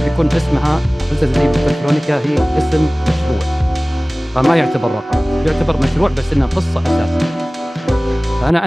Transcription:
Already playing: B1 D4 F4 A4
0.31 snare, ride
0.65 ride
0.85 kick
1.00 F1, ride
1.33 D4 F4, snare, ride
1.37 A4
1.54 snare, ride
1.68 snare, ride
1.88 snare, ride
2.03 ride
2.24 snare
2.36 D2 C4 E4 F#4, kick, ride
2.72 ride
3.06 snare, ride
3.41 ride
3.60 kick
3.75 ride
4.10 A1, ride
4.44 C4 E4 F#4, snare, ride
5.11 E1 B3 D4 G4, kick, ride
5.47 snare, ride
5.82 snare, ride
6.17 ride
6.36 kick
6.51 E2, ride
6.84 B3 D4 E4, ride
7.20 snare, ride
7.40 ride
7.54 ride
7.76 snare
7.88 A1 C4 G4 B4, kick, ride
8.24 ride

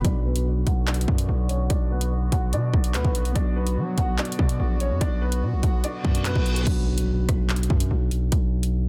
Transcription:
0.01 B1 B2 D3 F#3 B3 F#4 D5, kick, closed hi-hat
0.06 D4 F#4
0.25 B3 B4
0.36 closed hi-hat
0.67 B1 F#4 F#5, kick, closed hi-hat
0.87 D4 D5, clap, closed hi-hat
0.94 closed hi-hat
1.01 closed hi-hat
1.08 F#2, kick
1.18 closed hi-hat
1.29 B1
1.49 C#4 C#5, closed hi-hat
1.70 B1 D4 D5, kick, closed hi-hat
1.91 B3 B4
2.01 closed hi-hat
2.32 B1 F#4 F#5, kick, closed hi-hat
2.53 B2 D4 D5, closed hi-hat
2.74 B1, kick
2.84 closed hi-hat
2.94 D2 B3 B4, clap, closed hi-hat
3.05 B1, kick
3.15 closed hi-hat
3.25 closed hi-hat
3.32 B1 F#3 B3 D4 D5, kick, closed hi-hat
3.37 D4 F#4
3.56 B3 B4
3.67 closed hi-hat
3.77 F#3
3.98 B1 F#4 F#5, kick, closed hi-hat
4.18 D4 D5, clap, closed hi-hat
4.25 closed hi-hat
4.32 closed hi-hat
4.39 B2, kick
4.49 closed hi-hat
4.60 A#1
4.80 C#4 C#5, closed hi-hat
4.91 F#2
5.01 B1 D4 D5, kick, closed hi-hat
5.22 B3 B4
5.32 closed hi-hat
5.42 B2
5.53 B1
5.63 B1 F#4 F#5, kick, closed hi-hat
5.84 D4 D5, closed hi-hat, reverse cymbal
6.03 F#2 B2 F#3 D4 F#4, kick
6.15 closed hi-hat
6.25 B3 B4, clap, closed hi-hat
6.36 B1, kick
6.46 closed hi-hat
6.56 closed hi-hat
6.63 B1 B2 F#3, kick, closed hi-hat, crash, impact
6.68 D4 F#4
6.98 closed hi-hat
7.29 B1, kick, cross-stick, closed hi-hat
7.49 clap, closed hi-hat
7.56 closed hi-hat
7.63 closed hi-hat
7.70 F#2, kick
7.80 closed hi-hat
7.91 B1
8.11 closed hi-hat
8.32 B1, kick, closed hi-hat
8.63 closed hi-hat

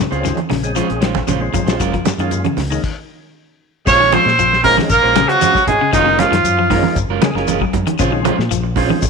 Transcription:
0.00 C#3, snare
0.11 C#2 G#3 C4 C#4 F4 C5, closed hi-hat, shekere
0.23 D#3, muted clean electric guitar stroke, snare, closed hi-hat, high conga, low conga, shekere
0.37 closed hi-hat, high conga
0.50 A#1 C#3, muted clean electric guitar stroke, snare, open hi-hat, low conga, shekere
0.63 G#3 C4 C#4 G#4, muted clean electric guitar stroke, closed hi-hat, shekere
0.75 F3 G#3 C#4 F4 C5, closed hi-hat, high conga, shekere
0.89 A#1, muted clean electric guitar stroke, closed hi-hat
1.01 D#3 G#3 C#4 F4 C5, snare, closed hi-hat, shekere
1.15 kick, snare, high conga, shekere
1.27 A#1 C#3 G#3 C#4 F4 C5, closed hi-hat, high conga, shekere
1.40 G#3 C4 C#4 F4, muted clean electric guitar stroke
1.53 F3, muted clean electric guitar stroke, kick, closed hi-hat, high conga, low conga, shekere
1.66 A#1 C#4 F4 C5, snare, closed hi-hat, shekere
1.79 F#1 F#3 G#3 C#4 F4 A#4, kick, closed hi-hat, high conga, shekere
1.93 F3, muted clean electric guitar stroke, kick, closed hi-hat
2.05 muted clean electric guitar stroke, snare, closed hi-hat, high conga, shekere
2.18 F#2 D#3 G#3 A#3 C#4 F4, closed hi-hat, shekere
2.31 muted clean electric guitar stroke, closed hi-hat, high conga, shekere
2.45 C#3, closed hi-hat, high conga
2.57 C#2, muted clean electric guitar stroke, snare, open hi-hat, low conga, shekere
2.70 D#3 G#3 A#3 C#4 D#4, muted clean electric guitar stroke, shekere
2.84 kick, crash
3.85 A#1 G#3 C4 C#4 F4 C5 C#5, muted clean electric guitar stroke, kick, snare, crash, high conga, shekere
3.90 C#4
4.00 D#3, muted clean electric guitar stroke
4.12 F3 G#3 C4 C#4 F4 C5, closed hi-hat, high conga, shekere
4.25 A#2, muted clean electric guitar stroke, snare
4.38 A#1 F3, closed hi-hat, high conga, shekere
4.51 muted clean electric guitar stroke, snare
4.63 G#3 A#3 C4 C#4 D#4 F4 A#4 C5, kick, open hi-hat, low conga, shekere
4.77 D#3, muted clean electric guitar stroke, snare, high conga
4.89 A#1 A#3 A#4, muted clean electric guitar stroke, kick, closed hi-hat, high conga, shekere
5.02 A#1 G#3 C#4 F4 C5
5.15 C#3 G#3 C4 C#4 G#4, muted clean electric guitar stroke, snare, closed hi-hat, high conga, shekere
5.28 F#3 C#4 F4 F#4 C5, closed hi-hat
5.41 G#3 C#4 F4 C5, muted clean electric guitar stroke, closed hi-hat, high conga, shekere
5.54 muted clean electric guitar stroke, kick, snare
5.66 G#1 G#3 G#4, muted clean electric guitar stroke, kick, closed hi-hat, low conga, shekere
5.81 C#3
5.93 F#1 D#3 G#3 A#3 C#4 D#4 F4 A#4, kick, closed hi-hat, high conga, shekere
6.06 C#3, muted clean electric guitar stroke
6.18 G#3 C#4 F4 A#4, snare, closed hi-hat, high conga, shekere
6.24 F3
6.32 F#2 D#3, muted clean electric guitar stroke, snare, closed hi-hat
6.44 F#2, closed hi-hat, high conga, shekere
6.58 F3, muted clean electric guitar stroke
6.70 D#3 G#3 A#3 C#4 D#4 F4 A#4, kick, open hi-hat, low conga, shekere
6.83 muted clean electric guitar stroke, high conga
6.96 F#1, muted clean electric guitar stroke, kick, closed hi-hat, high conga, shekere
7.09 F#1 G#3 C#4 F4 A#4
7.22 C#3 G#3 A#3 C#4 G#4, muted clean electric guitar stroke, snare, closed hi-hat, high conga, shekere
7.35 F#1 C#4 F4 A#4, muted clean electric guitar stroke, snare
7.47 G#3 C#4 F4 A#4, closed hi-hat, high conga, shekere
7.61 F#3, muted clean electric guitar stroke, kick
7.73 F#2, muted clean electric guitar stroke, kick, closed hi-hat, low conga, shekere
7.87 D#3, muted fingered electric bass stroke, closed hi-hat, high conga
7.99 A#1 C#3 G#3 C4 C#4 F4 C5, kick, closed hi-hat, high conga, shekere
8.12 D#3, muted clean electric guitar stroke
8.24 F3 G#3 C#4 F4 C5, closed hi-hat, high conga, shekere
8.37 A#2, muted clean electric guitar stroke, snare
8.50 A#1 F3, closed hi-hat, high conga, shekere
8.63 muted clean electric guitar stroke
8.76 G#3 C4 C#4 F4 C5, kick, open hi-hat, low conga, shekere
8.90 D#3, muted clean electric guitar stroke, high conga
9.02 A#1, muted clean electric guitar stroke, kick, closed hi-hat, high conga, shekere

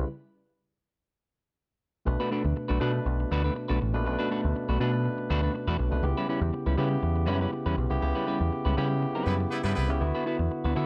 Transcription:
2.05 B1 B2 A3 D4 B4, muted clean electric guitar stroke
2.20 A3 D4 F#4 B4
2.31 A3 D4 F#4 B4
2.45 D2, muted clean electric guitar stroke
2.56 muted clean electric guitar stroke
2.68 B1 A3 D4 F#4 B4
2.80 B2 A3 D4 F#4 B4
2.94 muted clean electric guitar stroke
3.06 B1, muted clean electric guitar stroke
3.20 muted clean electric guitar stroke
3.31 D2 A3 D4 F#4 B4
3.44 A3 D4 F#4 B4
3.55 muted clean electric guitar stroke
3.68 B1 A3 D4 F#4 B4
3.82 A1
3.94 A#1 B2 A3 D4 B4, muted clean electric guitar stroke
4.05 B1 B2 A3 C#4 B4, muted clean electric guitar stroke
4.12 D4
4.19 A3 D4 F#4 B4
4.31 A3 D4 F#4 B4
4.43 D2, muted clean electric guitar stroke
4.56 muted clean electric guitar stroke
4.69 B1 A3 D4 F#4 B4
4.79 B2 A3 D4 F#4 B4
4.94 muted clean electric guitar stroke
5.05 muted clean electric guitar stroke
5.18 muted clean electric guitar stroke
5.30 D2 A3 D4 F#4 B4
5.43 A3 D4 F#4 B4
5.54 muted clean electric guitar stroke
5.68 E2 A3 D4 F#4 B4
5.79 B1, muted clean electric guitar stroke
5.90 C2 B2 A3 D4 B4, muted clean electric guitar stroke
6.02 C#2 C#3 B3 D#4 G4, muted clean electric guitar stroke
6.09 E4
6.17 G3 C#4 E4 B4
6.29 G3 C#4 E4 B4
6.41 E2, muted clean electric guitar stroke
6.53 muted clean electric guitar stroke
6.66 C#2 G3 C#4 E4 B4
6.77 C#3 G3 B3 C#4 E4 G4 B4
6.91 muted clean electric guitar stroke
7.02 E2, muted clean electric guitar stroke
7.16 muted clean electric guitar stroke
7.26 F#2 G3 C#4 E4 B4
7.41 G3 C#4 E4 B4
7.53 muted clean electric guitar stroke
7.66 E2 G3 C#4 E4 B4
7.78 B1
7.90 C2 C#3 B3 E4 G4, muted clean electric guitar stroke
8.01 C#2 C#3 B3 E4 G4, muted clean electric guitar stroke
8.15 G3 C#4 E4 B4
8.27 G3 C#4 E4 B4
8.41 E2, muted clean electric guitar stroke
8.52 muted clean electric guitar stroke
8.65 C#2 G3 C#4 E4 B4
8.77 C#3 G3 B3 C#4 E4 G4 B4
8.90 muted clean electric guitar stroke
9.02 muted clean electric guitar stroke
9.15 G3 C#4 E4 B4
9.26 F#2 G3 B3 C#4 E4 B4
9.40 muted clean electric guitar stroke
9.51 G3 B3 E4 B4, muted clean electric guitar stroke
9.64 G2 G3 B3 C#4 E4 B4
9.75 C2 G3 B3 E4 B4
9.88 C#2 C#3 B3 E4 G4, muted clean electric guitar stroke
10.00 D2 D3 B3 E4 F#4, muted clean electric guitar stroke
10.15 B3 E4 F#4 B4
10.26 B3 E4 F#4 B4
10.39 E2, muted clean electric guitar stroke
10.51 muted clean electric guitar stroke
10.64 D2 B3 E4 F#4 B4
10.75 D3 B3 E4 F#4 A4 B4

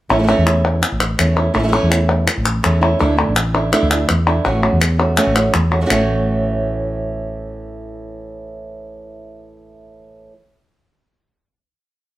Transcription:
0.09 A1 E3 A3 C#4 E4
0.19 E3 A3 C#4 E4
0.23 E3 A3 C#4 E4
0.27 E3 A3 C#4 E4
0.38 E2
0.46 A3 C#4 E4, clap
0.82 muted nylon-string guitar stroke, clap
0.92 A1
1.00 clap
1.18 E2 E3 A3 C#4 E4, clap
1.36 A3 C#4 E4
1.54 A1 E3 A3 C#4 E4
1.59 E3 A3 C#4 E4
1.63 E3 A3 C#4 E4
1.68 E3 A3 C#4 E4
1.72 E3 A3 C#4 E4
1.83 E2
1.90 A3 C#4 E4, clap
2.27 muted nylon-string guitar stroke, clap
2.37 A1
2.46 clap
2.63 E2 E3 A3 C#4 E4, clap
2.81 A3 C#4 E4
2.99 D2 D3 A3 D4 E4
3.17 A3 D4 E4
3.28 A1
3.36 muted nylon-string guitar stroke, clap
3.54 A3 D4 E4
3.72 D3 A3 D4 E4, clap
3.83 D2
3.90 A3 D4 E4, clap
4.08 E2, muted nylon-string guitar stroke, clap
4.27 A3 D4 E4
4.45 A1 E3 A3 C#4 F#4
4.63 A3 C#4 F#4
4.73 E2
4.80 muted nylon-string guitar stroke, clap
4.99 A3 C#4 F#4
5.17 E3 A3 C#4 F#4, clap
5.27 A1
5.35 A3 C#4 F#4, clap
5.54 E2, muted nylon-string guitar stroke, clap
5.71 A3 C#4 F#4, clap
5.81 E3 A3 C#4 F#4
5.86 E3 A3 C#4 F#4
5.90 A1 A2 E3 A3 C#4 F#4, clap

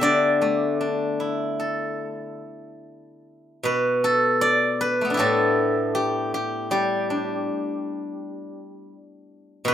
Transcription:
Already playing: G4 A4 B4 E5
0.01 D3 D5
0.42 A3
0.81 D4
1.20 E4
1.60 A4
3.63 B2 B4
4.04 A4
4.41 D5
4.81 B4
5.01 A3 B3
5.10 D4
5.14 E4 G4
5.19 A2 A4
5.95 G4
6.34 G4
6.71 G3 G4
7.10 D4
9.65 B2 B4

